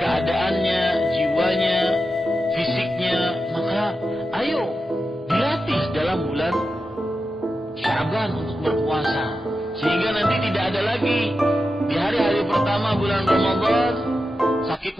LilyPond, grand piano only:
\new Staff \with { instrumentName = "Grand piano" } { \time 12/8 \key e \phrygian \tempo 4. = 49 << { r1. | <e'' e'''>8 <d'' d'''>4 <c'' c'''>4. <a'' a'''>4. <g'' g'''>4 <f'' f'''>8 | <e'' e'''>4. <d'' d'''>4. <c'' c'''>4 <e'' e'''>8 <d'' d'''>4 <c'' c'''>8 | } \\ { e,8 <gis e' b'>8 <gis e' b'>8 <gis e' b'>8 <gis e' b'>8 <gis e' b'>8 b,8 <gis e' b'>8 <gis e' b'>8 <gis e' b'>8 <gis e' b'>8 <gis e' b'>8 | a,,8 e,8 <a e' a'>8 <a e' a'>8 a8 <a e' a'>8 a,,8 e,8 <a e' a'>8 <a e' a'>8 a8 <a e' a'>8 | gis,,8 gis,8 <d' e' b'>8 <d' e' b'>8 d'8 <d' e' b'>8 a,,8 e,8 <c' e' a'>8 <c' e' a'>8 c'8 <c' e' a'>8 | } >> }